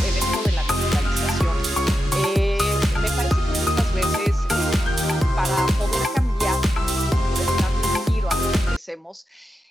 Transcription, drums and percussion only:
0.21 open hi-hat loud
0.21 shaker medium
0.33 high woodblock medium
0.33 shaker soft
0.45 kick loud
0.45 shaker soft
0.69 open hi-hat loud
0.69 high woodblock medium
0.69 shaker medium
0.81 shaker soft
0.93 kick loud
0.93 snare loud
0.93 shaker soft
1.17 open hi-hat loud
1.17 shaker medium
1.29 high woodblock medium
1.29 shaker soft
1.41 kick loud
1.41 shaker soft
1.64 open hi-hat loud
1.64 shaker medium
1.76 shaker soft
1.88 kick loud
1.88 snare loud
1.88 shaker soft
2.12 open hi-hat loud
2.12 shaker medium
2.24 high woodblock medium
2.24 shaker soft
2.36 kick loud
2.36 shaker soft
2.60 open hi-hat loud
2.60 shaker medium
2.72 shaker soft
2.83 kick loud
2.83 snare loud
2.83 shaker soft
2.95 high woodblock medium
3.07 open hi-hat loud
3.07 shaker medium
3.19 shaker soft
3.31 kick loud
3.31 shaker soft
3.55 open hi-hat loud
3.55 shaker medium
3.67 shaker soft
3.78 kick loud
3.78 snare loud
3.78 shaker soft
4.02 open hi-hat loud
4.02 shaker medium
4.14 high woodblock medium
4.14 shaker soft
4.26 kick loud
4.26 shaker soft
4.50 open hi-hat loud
4.50 high woodblock medium
4.50 shaker medium
4.62 shaker soft
4.74 kick loud
4.74 snare loud
4.74 shaker soft
4.98 open hi-hat loud
4.98 shaker medium
5.10 high woodblock medium
5.10 shaker soft
5.21 kick loud
5.21 shaker soft
5.45 open hi-hat loud
5.45 shaker medium
5.57 shaker soft
5.69 kick loud
5.69 snare loud
5.69 shaker soft
5.81 open hi-hat medium
5.93 open hi-hat loud
5.93 shaker medium
6.05 high woodblock medium
6.05 shaker soft
6.17 kick loud
6.17 shaker soft
6.40 open hi-hat loud
6.40 shaker medium
6.52 shaker soft
6.64 kick loud
6.64 snare loud
6.64 shaker soft
6.76 high woodblock medium
6.88 open hi-hat loud
6.88 shaker medium
7.00 shaker soft
7.12 kick loud
7.12 shaker soft
7.36 open hi-hat loud
7.36 shaker medium
7.48 shaker soft
7.59 kick loud
7.59 snare loud
7.59 shaker soft
7.83 open hi-hat loud
7.83 shaker medium
7.95 high woodblock medium
7.95 shaker soft
8.07 kick loud
8.07 shaker soft
8.31 open hi-hat loud
8.31 high woodblock medium
8.31 shaker medium
8.43 shaker soft
8.54 kick loud
8.54 snare loud
8.54 shaker soft

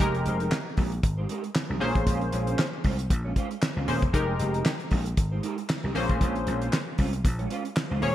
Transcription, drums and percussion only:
0.00 kick loud
0.00 closed hi-hat medium
0.15 closed hi-hat soft
0.26 closed hi-hat medium
0.40 closed hi-hat soft
0.51 snare loud
0.51 clap medium
0.77 kick loud
0.77 open hi-hat medium
0.92 closed hi-hat medium
1.03 kick loud
1.03 closed hi-hat loud
1.29 closed hi-hat medium
1.44 closed hi-hat soft
1.55 snare loud
1.55 clap medium
1.81 open hi-hat medium
1.95 kick loud
1.95 closed hi-hat soft
2.07 kick loud
2.07 closed hi-hat loud
2.21 closed hi-hat soft
2.33 closed hi-hat medium
2.47 closed hi-hat medium
2.59 snare loud
2.59 clap medium
2.84 kick medium
2.84 open hi-hat medium
2.99 closed hi-hat medium
3.10 kick loud
3.10 closed hi-hat loud
3.36 kick medium
3.36 closed hi-hat medium
3.51 closed hi-hat soft
3.62 snare loud
3.62 clap medium
3.88 open hi-hat medium
4.02 kick loud
4.02 closed hi-hat medium
4.14 kick loud
4.14 closed hi-hat medium
4.39 closed hi-hat medium
4.54 closed hi-hat soft
4.65 snare loud
4.65 clap medium
4.80 closed hi-hat soft
4.91 kick medium
4.91 open hi-hat medium
5.06 closed hi-hat medium
5.17 kick loud
5.17 closed hi-hat loud
5.43 closed hi-hat medium
5.58 closed hi-hat soft
5.69 snare loud
5.69 clap medium
5.95 open hi-hat medium
6.09 kick medium
6.09 closed hi-hat medium
6.21 kick loud
6.21 closed hi-hat medium
6.35 closed hi-hat soft
6.47 closed hi-hat medium
6.62 closed hi-hat medium
6.73 snare medium
6.73 clap medium
6.98 kick medium
6.98 open hi-hat medium
7.13 closed hi-hat medium
7.25 kick loud
7.25 closed hi-hat loud
7.39 closed hi-hat soft
7.50 closed hi-hat medium
7.65 closed hi-hat soft
7.76 snare loud
7.76 clap medium
8.02 open hi-hat medium

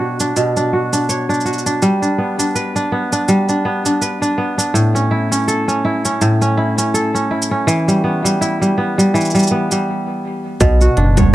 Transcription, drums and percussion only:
0.20 shaker medium
0.36 shaker soft
0.57 shaker soft
0.93 shaker medium
1.09 shaker soft
1.30 shaker soft
1.34 shaker soft
1.41 shaker soft
1.46 shaker soft
1.53 shaker soft
1.58 shaker soft
1.66 shaker medium
1.82 shaker soft
2.03 shaker soft
2.40 shaker medium
2.56 shaker soft
2.76 shaker soft
3.13 shaker medium
3.28 shaker soft
3.49 shaker soft
3.86 shaker medium
4.02 shaker medium
4.23 shaker soft
4.59 shaker medium
4.75 shaker soft
4.96 shaker soft
5.32 shaker medium
5.49 shaker soft
5.69 shaker soft
6.05 shaker medium
6.21 shaker soft
6.42 shaker soft
6.78 shaker medium
6.95 shaker medium
7.16 shaker soft
7.42 shaker medium
7.68 shaker soft
7.89 shaker soft
8.26 shaker medium
8.42 shaker medium
8.62 shaker soft
8.99 shaker medium
9.15 shaker soft
9.21 shaker soft
9.25 shaker soft
9.30 shaker soft
9.35 shaker soft
9.39 shaker soft
9.43 shaker soft
9.47 shaker soft
9.71 shaker medium
10.61 kick loud
10.61 closed hi-hat medium
10.61 shaker medium
10.81 shaker soft
10.97 closed hi-hat soft
11.17 kick loud
11.17 closed hi-hat soft
11.17 low conga medium
11.17 shaker medium

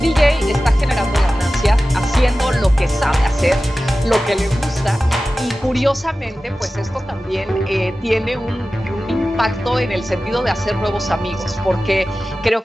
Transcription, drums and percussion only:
0.05 closed hi-hat soft
0.16 kick loud
0.16 snare loud
0.16 clap loud
0.16 closed hi-hat medium
0.16 cowbell medium
0.29 closed hi-hat soft
0.29 open hi-hat medium
0.41 closed hi-hat medium
0.41 open hi-hat loud
0.55 closed hi-hat soft
0.55 mid tom medium
0.55 cowbell medium
0.66 kick loud
0.66 closed hi-hat medium
0.79 snare soft
0.79 closed hi-hat soft
0.90 closed hi-hat medium
0.90 open hi-hat loud
0.90 cowbell medium
1.04 closed hi-hat soft
1.15 kick loud
1.15 snare loud
1.15 clap loud
1.15 closed hi-hat medium
1.29 closed hi-hat soft
1.29 cowbell medium
1.41 snare medium
1.41 closed hi-hat medium
1.41 open hi-hat loud
1.54 finger snap medium
1.54 closed hi-hat soft
1.65 kick loud
1.65 closed hi-hat loud
1.65 closed hi-hat medium
1.65 cowbell medium
1.79 finger snap medium
1.79 closed hi-hat soft
1.90 closed hi-hat medium
1.90 open hi-hat loud
1.90 mid tom medium
2.03 snare soft
2.03 closed hi-hat soft
2.03 cowbell medium
2.15 kick loud
2.15 snare loud
2.15 clap loud
2.15 closed hi-hat medium
2.28 closed hi-hat soft
2.28 open hi-hat medium
2.40 closed hi-hat medium
2.40 open hi-hat loud
2.40 cowbell medium
2.53 closed hi-hat soft
2.53 mid tom medium
2.64 kick loud
2.64 closed hi-hat medium
2.78 closed hi-hat soft
2.78 cowbell medium
2.89 closed hi-hat medium
2.89 open hi-hat loud
3.02 closed hi-hat soft
3.14 kick loud
3.14 snare loud
3.14 clap loud
3.14 closed hi-hat medium
3.14 cowbell medium
3.27 snare medium
3.27 closed hi-hat soft
3.38 snare loud
3.38 closed hi-hat medium
3.38 open hi-hat loud
3.45 snare medium
3.45 closed hi-hat medium
3.52 finger snap medium
3.52 snare medium
3.52 closed hi-hat soft
3.52 closed hi-hat medium
3.52 cowbell medium
3.58 snare medium
3.58 closed hi-hat medium
3.64 closed hi-hat loud
3.64 closed hi-hat medium
3.77 finger snap medium
3.77 closed hi-hat soft
3.88 finger snap medium
3.88 closed hi-hat medium
3.88 open hi-hat loud
3.88 mid tom medium
3.88 cowbell medium
4.02 closed hi-hat soft
4.13 snare loud
4.13 clap loud
4.13 closed hi-hat medium
4.26 closed hi-hat soft
4.26 open hi-hat medium
4.26 cowbell medium
4.38 snare loud
4.38 closed hi-hat medium
4.38 open hi-hat loud
4.51 snare loud
4.51 closed hi-hat medium
4.51 closed hi-hat soft
4.51 mid tom medium
4.62 snare loud
4.62 closed hi-hat medium
4.62 closed hi-hat loud
4.62 cowbell medium
4.76 snare loud
4.76 closed hi-hat soft
4.76 closed hi-hat medium
4.87 closed hi-hat medium
4.87 open hi-hat loud
5.01 closed hi-hat soft
5.01 cowbell medium
5.12 snare loud
5.12 clap loud
5.12 closed hi-hat loud
5.12 closed hi-hat medium
5.26 closed hi-hat soft
5.37 snare medium
5.37 closed hi-hat medium
5.37 open hi-hat loud
5.37 cowbell medium
5.50 finger snap medium
5.50 closed hi-hat soft
6.00 closed hi-hat medium
6.12 closed hi-hat medium
6.25 closed hi-hat soft
6.61 closed hi-hat medium
6.99 closed hi-hat medium
7.11 closed hi-hat medium
7.60 closed hi-hat medium
7.98 closed hi-hat soft
8.10 closed hi-hat medium
8.23 closed hi-hat soft
8.60 closed hi-hat medium
8.98 closed hi-hat medium
9.09 closed hi-hat medium
9.47 closed hi-hat soft
9.59 closed hi-hat medium
9.97 closed hi-hat soft
10.08 closed hi-hat medium
10.22 closed hi-hat soft
10.46 closed hi-hat soft
10.58 closed hi-hat medium
10.96 closed hi-hat soft
11.08 closed hi-hat medium
11.45 closed hi-hat soft
11.57 closed hi-hat medium
11.70 closed hi-hat soft
11.95 closed hi-hat soft
12.07 closed hi-hat medium
12.20 closed hi-hat soft
12.45 closed hi-hat soft

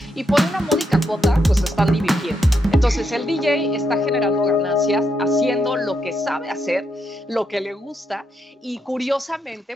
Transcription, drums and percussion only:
0.29 high conga medium
0.38 snare loud
0.38 closed hi-hat medium
0.60 high conga medium
0.71 closed hi-hat soft
0.81 closed hi-hat medium
0.93 high conga medium
0.93 low conga medium
1.02 closed hi-hat soft
1.24 kick loud
1.24 closed hi-hat medium
1.24 high conga medium
1.36 low conga medium
1.45 kick loud
1.45 closed hi-hat medium
1.57 closed hi-hat medium
1.57 high conga medium
1.66 closed hi-hat medium
1.78 low conga medium
1.88 low conga medium
2.00 high conga medium
2.09 snare loud
2.09 closed hi-hat medium
2.30 high conga medium
2.43 kick medium
2.43 closed hi-hat medium
2.52 closed hi-hat medium
2.64 high conga medium
2.74 kick loud

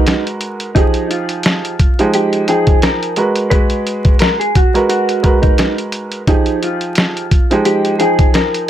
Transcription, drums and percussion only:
0.07 snare loud
0.07 closed hi-hat medium
0.27 closed hi-hat soft
0.41 closed hi-hat medium
0.60 closed hi-hat medium
0.76 kick loud
0.76 closed hi-hat loud
0.94 closed hi-hat medium
1.11 closed hi-hat medium
1.29 closed hi-hat soft
1.43 snare loud
1.43 closed hi-hat medium
1.65 closed hi-hat soft
1.79 kick medium
1.79 closed hi-hat medium
1.99 closed hi-hat medium
2.14 closed hi-hat medium
2.33 closed hi-hat soft
2.48 closed hi-hat medium
2.67 kick loud
2.67 closed hi-hat medium
2.82 snare loud
2.82 closed hi-hat medium
3.03 closed hi-hat soft
3.16 closed hi-hat medium
3.36 closed hi-hat medium
3.51 kick loud
3.51 closed hi-hat medium
3.70 closed hi-hat medium
3.87 closed hi-hat medium
4.05 kick loud
4.05 closed hi-hat medium
4.19 snare loud
4.19 closed hi-hat medium
4.41 closed hi-hat soft
4.55 kick medium
4.55 closed hi-hat medium
4.75 closed hi-hat medium
4.90 closed hi-hat medium
5.09 closed hi-hat soft
5.24 kick medium
5.24 closed hi-hat medium
5.43 kick loud
5.43 closed hi-hat medium
5.58 snare loud
5.58 closed hi-hat medium
5.78 closed hi-hat soft
5.92 closed hi-hat medium
6.12 closed hi-hat medium
6.27 kick loud
6.27 closed hi-hat loud
6.46 closed hi-hat medium
6.63 closed hi-hat medium
6.81 closed hi-hat soft
6.95 snare loud
6.95 closed hi-hat medium
7.17 closed hi-hat soft
7.31 kick medium
7.31 closed hi-hat medium
7.51 closed hi-hat medium
7.65 closed hi-hat medium
7.85 closed hi-hat soft
8.00 closed hi-hat medium
8.19 kick loud
8.19 closed hi-hat medium
8.34 snare loud
8.34 closed hi-hat medium
8.54 closed hi-hat soft

